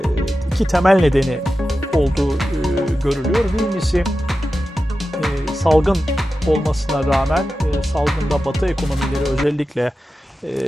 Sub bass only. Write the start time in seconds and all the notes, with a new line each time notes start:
0.04 C#2
0.28 C#2
0.41 C#2
0.75 C#2
1.70 C#2
1.93 C#2
2.17 C#2
2.30 C#2
2.64 C#2
3.24 C#2
3.48 C#2
3.82 C#2
4.06 C#2
4.19 C#2
4.53 C#2
5.61 F#2
5.71 C#2
5.95 C#2
6.08 C#2
6.42 C#2
7.02 C#2
7.26 C#2
7.60 C#2
7.84 C#2
7.97 C#2
8.31 C#2
8.78 G#1
8.91 B1
9.25 G#1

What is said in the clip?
iki temel nedeni olduğu görülüyor. Birincisi salgın olmasına rağmen e, salgında batı ekonomileri özellikle e,